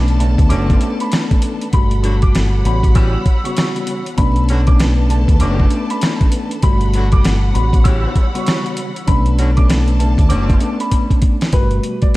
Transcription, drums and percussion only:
0.08 closed hi-hat
0.20 closed hi-hat
0.38 kick, closed hi-hat
0.50 closed hi-hat
0.70 kick, closed hi-hat
0.81 closed hi-hat
1.00 closed hi-hat
1.12 cross-stick, snare, closed hi-hat
1.31 kick, closed hi-hat
1.42 closed hi-hat
1.61 closed hi-hat
1.73 kick, closed hi-hat
1.91 closed hi-hat
2.04 closed hi-hat
2.22 kick, closed hi-hat
2.35 cross-stick, snare, closed hi-hat
2.65 closed hi-hat
2.83 kick, closed hi-hat
2.95 kick, closed hi-hat
3.26 kick, closed hi-hat
3.45 closed hi-hat
3.57 cross-stick, snare, closed hi-hat
3.76 closed hi-hat
3.87 closed hi-hat
4.06 closed hi-hat
4.18 kick, closed hi-hat
4.36 closed hi-hat
4.49 closed hi-hat
4.67 kick, closed hi-hat
4.80 cross-stick, snare, closed hi-hat
5.10 closed hi-hat
5.28 kick, closed hi-hat
5.40 closed hi-hat
5.60 kick
5.71 closed hi-hat
5.90 closed hi-hat
6.01 cross-stick, snare, closed hi-hat
6.21 kick, closed hi-hat
6.32 closed hi-hat
6.51 closed hi-hat
6.62 kick, closed hi-hat
6.81 closed hi-hat
6.94 closed hi-hat
7.12 kick, closed hi-hat
7.25 cross-stick, snare, closed hi-hat
7.55 closed hi-hat
7.73 kick, closed hi-hat
7.85 kick, closed hi-hat
8.16 kick, closed hi-hat
8.35 closed hi-hat
8.47 cross-stick, snare, closed hi-hat
8.66 closed hi-hat
8.77 closed hi-hat
8.96 closed hi-hat
9.08 kick, closed hi-hat
9.26 closed hi-hat
9.39 closed hi-hat
9.57 kick, closed hi-hat
9.70 cross-stick, snare, closed hi-hat
9.88 closed hi-hat
10.00 closed hi-hat
10.18 kick, closed hi-hat
10.30 closed hi-hat
10.50 kick, closed hi-hat
10.61 closed hi-hat
10.80 closed hi-hat
10.92 kick, closed hi-hat
11.11 kick, closed hi-hat
11.22 kick, closed hi-hat
11.41 snare, closed hi-hat
11.53 kick, closed hi-hat
11.71 closed hi-hat
11.83 closed hi-hat
12.02 kick, closed hi-hat

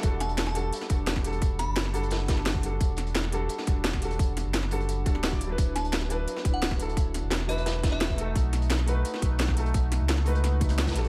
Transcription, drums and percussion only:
0.03 kick, closed hi-hat
0.20 snare, closed hi-hat
0.29 closed hi-hat
0.38 snare, closed hi-hat
0.47 snare
0.55 closed hi-hat
0.73 closed hi-hat
0.81 snare
0.89 kick, closed hi-hat
1.07 snare, closed hi-hat
1.16 kick, snare, closed hi-hat
1.24 closed hi-hat
1.33 closed hi-hat
1.42 kick, closed hi-hat
1.59 snare, closed hi-hat
1.76 snare, closed hi-hat
1.85 snare
1.94 closed hi-hat, open hi-hat
2.03 closed hi-hat
2.10 snare, closed hi-hat
2.28 kick, snare, closed hi-hat
2.37 snare
2.46 snare, closed hi-hat
2.55 kick
2.63 closed hi-hat
2.80 kick, closed hi-hat
2.97 snare, closed hi-hat
3.07 closed hi-hat
3.15 snare, closed hi-hat
3.24 snare
3.32 closed hi-hat
3.49 closed hi-hat
3.58 snare
3.67 kick, closed hi-hat
3.84 snare, closed hi-hat
3.93 kick, snare, closed hi-hat
4.02 closed hi-hat
4.11 closed hi-hat
4.19 kick, closed hi-hat
4.37 snare, closed hi-hat
4.54 snare, closed hi-hat
4.63 snare
4.71 closed hi-hat, open hi-hat
4.80 closed hi-hat
4.89 closed hi-hat
5.06 kick, closed hi-hat
5.15 snare
5.23 snare, closed hi-hat
5.32 kick
5.41 closed hi-hat
5.58 kick, closed hi-hat
5.76 snare, closed hi-hat
5.85 closed hi-hat
5.93 snare, closed hi-hat
6.02 snare
6.10 closed hi-hat
6.28 closed hi-hat
6.36 snare
6.45 kick, closed hi-hat
6.62 snare, closed hi-hat
6.71 kick, snare, closed hi-hat
6.80 closed hi-hat
6.89 closed hi-hat
6.97 kick, closed hi-hat
7.14 snare, closed hi-hat
7.30 snare, closed hi-hat
7.40 snare
7.49 closed hi-hat, open hi-hat
7.58 closed hi-hat
7.66 snare, closed hi-hat
7.83 kick, snare, closed hi-hat
7.92 snare
8.01 snare, closed hi-hat
8.10 kick
8.18 closed hi-hat
8.36 kick, closed hi-hat
8.53 snare, closed hi-hat
8.62 closed hi-hat
8.70 snare, closed hi-hat
8.79 snare
8.88 closed hi-hat
9.05 closed hi-hat
9.14 snare
9.22 kick, closed hi-hat
9.39 snare, closed hi-hat
9.48 kick, snare, closed hi-hat
9.57 closed hi-hat
9.66 closed hi-hat
9.74 kick, closed hi-hat
9.92 snare, closed hi-hat
10.09 snare, closed hi-hat
10.18 snare
10.26 closed hi-hat, open hi-hat
10.35 closed hi-hat
10.44 snare, closed hi-hat
10.61 kick, closed hi-hat
10.69 snare, closed hi-hat
10.78 snare, closed hi-hat
10.87 kick, snare, closed hi-hat
10.91 snare, closed hi-hat
10.95 closed hi-hat
11.04 closed hi-hat

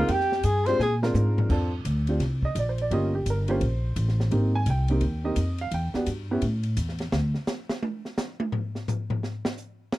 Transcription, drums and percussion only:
0.08 kick, ride
0.20 snare
0.32 snare
0.43 kick, hi-hat pedal, ride
0.66 snare, ride
0.80 snare
1.03 snare
1.15 hi-hat pedal, high tom
1.38 floor tom
1.50 kick, crash
1.85 kick, hi-hat pedal, ride
2.07 ride
2.20 kick, snare, ride
2.42 kick
2.55 kick, hi-hat pedal, ride
2.78 ride
2.91 kick, ride
3.26 kick, hi-hat pedal, ride
3.48 ride
3.61 kick, ride
3.96 kick, hi-hat pedal, ride
4.09 snare
4.20 snare
4.31 kick, ride
4.66 kick, hi-hat pedal, ride
4.88 ride
5.01 kick, ride
5.36 kick, hi-hat pedal, ride
5.58 ride
5.71 kick, ride
5.94 snare
6.06 kick, hi-hat pedal, ride
6.42 kick, ride
6.63 ride
6.77 kick, hi-hat pedal, ride
6.89 snare
6.99 snare, ride
7.12 snare
7.34 snare
7.47 snare, hi-hat pedal
7.69 snare
7.82 high tom
8.05 snare
8.17 snare, hi-hat pedal
8.40 high tom
8.52 floor tom
8.75 snare
8.88 floor tom, hi-hat pedal
9.10 floor tom
9.23 snare
9.45 snare
9.57 hi-hat pedal
9.92 snare

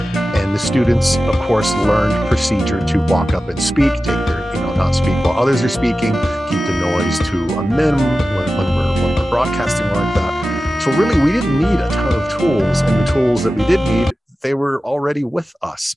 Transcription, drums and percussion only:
0.14 closed hi-hat
0.36 kick, cross-stick
0.63 closed hi-hat
1.12 closed hi-hat
1.33 kick, cross-stick
1.61 open hi-hat
1.82 hi-hat pedal
2.10 closed hi-hat
2.31 kick, cross-stick
2.59 closed hi-hat
3.08 closed hi-hat
3.29 kick, cross-stick
3.57 closed hi-hat
4.06 closed hi-hat
4.27 kick, cross-stick
4.55 closed hi-hat
5.04 closed hi-hat
5.25 kick, cross-stick
5.53 closed hi-hat
6.02 closed hi-hat
6.23 kick, cross-stick
6.51 closed hi-hat
7.00 closed hi-hat
7.20 kick, cross-stick
7.49 closed hi-hat
7.98 closed hi-hat
8.19 kick, cross-stick
8.47 closed hi-hat
8.96 closed hi-hat
9.17 kick, cross-stick
9.45 closed hi-hat
9.94 closed hi-hat
10.15 kick, cross-stick
10.43 closed hi-hat
10.92 closed hi-hat
11.13 kick, cross-stick
11.41 closed hi-hat
11.90 closed hi-hat
12.11 kick, cross-stick
12.39 closed hi-hat
12.87 closed hi-hat
13.08 kick, cross-stick
13.36 closed hi-hat
13.86 closed hi-hat
14.07 kick, cross-stick

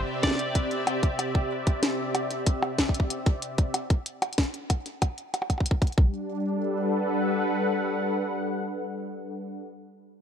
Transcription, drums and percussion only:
0.23 kick, snare, closed hi-hat
0.27 snare
0.31 snare
0.35 snare, closed hi-hat
0.55 kick, closed hi-hat
0.71 closed hi-hat
0.87 closed hi-hat, percussion blips
1.03 kick, closed hi-hat
1.19 closed hi-hat, percussion blips
1.35 kick
1.67 kick, closed hi-hat
1.83 snare, closed hi-hat
2.15 closed hi-hat, percussion blips
2.31 closed hi-hat
2.47 kick, closed hi-hat
2.63 percussion blips
2.78 kick, snare, closed hi-hat
2.89 kick
2.94 closed hi-hat
3.00 kick
3.10 closed hi-hat
3.26 kick, closed hi-hat
3.42 closed hi-hat
3.58 kick, closed hi-hat
3.74 closed hi-hat, percussion blips
3.90 kick, closed hi-hat
4.06 closed hi-hat
4.22 closed hi-hat, percussion blips
4.33 closed hi-hat
4.38 kick, snare, closed hi-hat
4.43 closed hi-hat
4.54 closed hi-hat
4.70 kick, closed hi-hat, percussion blips
4.86 closed hi-hat
5.02 kick, closed hi-hat, percussion blips
5.18 closed hi-hat
5.34 closed hi-hat, percussion blips
5.42 percussion blips
5.50 kick, closed hi-hat, percussion blips
5.58 kick, percussion blips
5.66 closed hi-hat
5.71 kick
5.82 kick, closed hi-hat
5.87 closed hi-hat
5.92 closed hi-hat
5.98 kick

